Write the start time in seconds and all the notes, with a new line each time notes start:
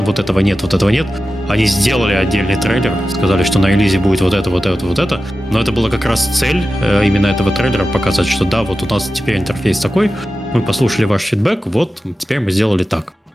0.02 C2 C3 F3 D#4 G#4 F5
4.66 C2 C3 G3 D4 G4 G5
9.26 C2 C3 F3 D#4 G#4 F5